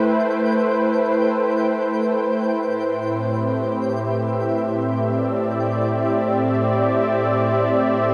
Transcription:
0.00 2.64 A3 medium
0.00 6.20 E4 medium
0.00 5.49 B4 medium
0.00 6.10 C5 medium
0.00 8.13 G5 medium
2.66 8.13 A2 medium
2.90 8.13 C4 medium
3.19 8.13 G4 medium
3.75 8.13 E5 medium
4.87 8.13 D5 medium

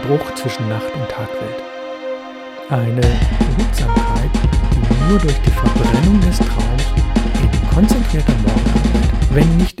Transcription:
0.00 2.99 C4 medium
0.00 2.99 D#4 medium
0.00 2.99 F4 medium
0.00 3.01 C5 medium
3.02 4.43 F1 loud
3.02 9.69 C4 medium
3.02 9.69 D#4 medium
3.02 9.69 F4 medium
3.02 9.01 G#4 medium
3.02 kick loud
3.02 closed hi-hat medium
3.02 crash medium
3.13 snare soft
3.22 kick medium
3.22 closed hi-hat medium
3.31 snare soft
3.40 snare loud
3.40 closed hi-hat medium
3.51 closed hi-hat soft
3.59 snare soft
3.59 closed hi-hat medium
3.77 closed hi-hat medium
3.88 4.16 A#4 medium
3.96 snare loud
3.96 closed hi-hat medium
4.07 closed hi-hat soft
4.15 snare soft
4.15 closed hi-hat medium
4.34 snare medium
4.34 closed hi-hat medium
4.44 kick medium
4.53 5.92 F1 loud
4.53 kick loud
4.53 closed hi-hat medium
4.62 snare soft
4.72 kick loud
4.72 closed hi-hat medium
4.82 snare medium
4.91 snare loud
4.91 open hi-hat medium
5.00 5.23 D#5 loud
5.00 snare soft
5.09 closed hi-hat medium
5.19 closed hi-hat soft
5.28 closed hi-hat medium
5.47 kick medium
5.47 closed hi-hat medium
5.56 5.62 C5 medium
5.66 5.72 C5 medium
5.66 snare loud
5.66 closed hi-hat medium
5.75 snare loud
5.75 closed hi-hat medium
5.84 5.91 A#4 medium
5.84 snare loud
5.84 closed hi-hat medium
5.94 6.00 A#4 medium
5.94 snare loud
5.94 closed hi-hat medium
6.03 7.43 F1 loud
6.03 kick loud
6.03 closed hi-hat loud
6.13 snare soft
6.21 kick loud
6.21 closed hi-hat medium
6.31 snare soft
6.40 snare loud
6.40 closed hi-hat medium
6.50 closed hi-hat soft
6.59 snare soft
6.59 closed hi-hat medium
6.78 closed hi-hat medium
6.97 kick medium
6.97 closed hi-hat medium
7.16 snare loud
7.16 closed hi-hat medium
7.25 snare medium
7.35 snare medium
7.35 closed hi-hat medium
7.43 kick loud
7.53 8.58 F1 loud
7.53 kick loud
7.53 closed hi-hat loud
7.63 snare soft
7.72 kick medium
7.72 closed hi-hat medium
7.82 snare medium
7.91 snare loud
7.91 open hi-hat medium
8.01 snare soft
8.09 closed hi-hat medium
8.19 closed hi-hat soft
8.28 snare loud
8.28 closed hi-hat medium
8.38 closed hi-hat soft
8.47 snare medium
8.47 closed hi-hat medium
8.56 8.86 G#1 medium
8.56 snare loud
8.56 closed hi-hat medium
8.66 snare medium
8.66 closed hi-hat medium
8.75 snare loud
8.75 closed hi-hat medium
8.84 9.01 A#1 medium
8.84 snare loud
8.84 closed hi-hat medium
8.94 snare loud
8.94 closed hi-hat medium
9.03 9.69 F1 loud
9.03 9.69 G4 medium
9.03 kick loud
9.03 closed hi-hat medium
9.13 snare soft
9.22 kick medium
9.22 closed hi-hat medium
9.31 snare soft
9.41 snare loud
9.41 closed hi-hat medium
9.51 closed hi-hat soft
9.59 snare soft
9.59 closed hi-hat medium

